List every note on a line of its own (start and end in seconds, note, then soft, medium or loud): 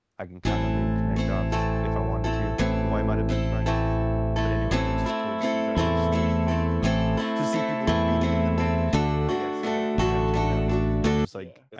0.45 2.54 A1 medium
0.45 1.16 A2 medium
0.45 1.53 E3 medium
0.45 1.16 A3 medium
0.45 1.18 C4 medium
0.45 1.18 E4 medium
0.45 1.20 A4 medium
1.16 1.52 A3 soft
1.16 1.52 C4 medium
1.16 1.51 E4 medium
1.16 1.51 A4 medium
1.52 2.24 A2 soft
1.52 2.58 E3 soft
1.52 2.27 A3 medium
1.52 2.26 C4 medium
1.52 2.24 E4 medium
1.52 2.24 A4 medium
2.24 2.58 A3 soft
2.24 2.58 C4 soft
2.24 2.59 E4 soft
2.24 2.59 A4 soft
2.58 4.66 A1 medium
2.58 3.29 A2 medium
2.58 3.29 E3 medium
2.58 3.27 A3 medium
2.58 3.29 C4 medium
2.58 3.30 E4 medium
2.58 3.30 A4 medium
3.29 3.64 A3 medium
3.29 3.65 C4 medium
3.29 3.65 E4 medium
3.29 3.65 A4 medium
3.66 4.37 A2 medium
3.66 4.37 E3 medium
3.66 4.36 A3 medium
3.66 4.36 C4 medium
3.66 4.35 E4 medium
3.66 4.35 A4 medium
4.36 4.71 A3 soft
4.36 4.71 C4 soft
4.36 4.71 E4 soft
4.36 4.70 A4 soft
4.71 5.03 A1 medium
4.71 5.06 A2 medium
4.71 5.06 E3 medium
4.71 5.06 A3 medium
4.71 5.06 C4 medium
4.71 5.06 E4 medium
4.71 5.05 A4 medium
5.06 5.40 A3 soft
5.06 5.42 C4 soft
5.06 5.41 E4 soft
5.06 5.41 A4 medium
5.42 5.76 A3 soft
5.42 5.77 C4 medium
5.42 5.78 E4 medium
5.42 5.76 A4 medium
5.76 6.78 E2 medium
5.76 6.13 A2 medium
5.76 6.13 E3 medium
5.76 6.11 A3 medium
5.76 6.12 C4 medium
5.76 6.12 E4 medium
5.76 6.12 A4 medium
6.12 6.47 A3 medium
6.12 6.47 C4 medium
6.12 6.48 E4 medium
6.12 6.47 A4 medium
6.48 6.83 A3 soft
6.48 6.83 C4 soft
6.48 6.83 E4 soft
6.48 6.82 A4 soft
6.83 7.15 A1 medium
6.83 7.17 A2 medium
6.83 7.18 E3 medium
6.83 7.18 A3 medium
6.83 7.18 C4 medium
6.83 7.18 E4 medium
6.83 7.16 A4 medium
7.17 7.53 C4 soft
7.17 7.53 E4 soft
7.17 7.52 A4 medium
7.21 7.51 A3 soft
7.52 7.87 A3 medium
7.52 7.87 C4 medium
7.52 7.86 E4 medium
7.52 7.86 A4 medium
7.87 8.89 E2 medium
7.87 8.23 A2 medium
7.87 8.23 E3 medium
7.87 8.20 A3 medium
7.87 8.22 C4 medium
7.87 8.22 E4 medium
7.87 8.22 A4 medium
8.21 8.57 A3 medium
8.21 8.58 C4 medium
8.21 8.58 E4 medium
8.21 8.56 A4 medium
8.58 8.92 A3 soft
8.58 8.94 C4 soft
8.58 8.93 E4 soft
8.58 8.93 A4 medium
8.93 9.26 D2 medium
8.93 9.28 D3 medium
8.93 9.28 A3 medium
8.93 9.28 D4 medium
8.93 9.28 F#4 medium
8.93 9.27 A4 medium
9.29 9.63 D4 soft
9.29 9.64 F#4 soft
9.29 9.63 A4 soft
9.63 9.98 A3 medium
9.63 9.99 D4 medium
9.63 9.99 F#4 medium
9.63 9.98 A4 medium
9.98 10.99 A1 medium
9.98 10.35 D3 medium
9.98 10.32 A3 medium
9.98 10.34 D4 medium
9.98 10.34 F#4 medium
9.98 10.34 A4 medium
10.34 10.68 A3 medium
10.34 10.69 D4 medium
10.34 10.70 F#4 medium
10.34 10.68 A4 medium
10.68 11.25 D4 medium
10.68 11.04 F#4 soft
10.68 11.04 A4 soft
10.73 11.04 D4 soft
11.04 11.25 D2 medium
11.04 11.25 D3 medium
11.04 11.25 A3 medium
11.04 11.25 D4 medium
11.04 11.25 F#4 medium
11.04 11.25 A4 medium